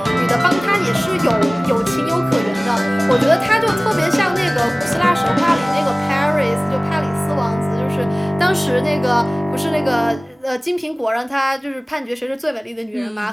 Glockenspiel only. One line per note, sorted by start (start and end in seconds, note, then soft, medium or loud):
0.07 0.40 E6 medium
0.40 1.26 F6 medium
1.41 1.64 E6 medium
1.65 1.87 D6 medium
1.87 2.57 E6 medium
2.57 2.77 G6 medium
2.78 3.09 G6 medium
3.12 3.70 E6 medium
3.69 4.03 F#6 loud
4.02 4.37 G6 medium
4.37 4.48 A6 medium
4.48 4.90 G6 medium
5.04 5.26 E6 medium
5.28 5.38 E6 medium
5.51 10.10 B5 medium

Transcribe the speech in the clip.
女的帮她也是有有情有可原的。我觉得她就特别像那个古希腊神话里那个 Paris，就帕里斯王子，就是当时那个不是那个呃金苹果让他就是判决谁是最美丽的女人嘛？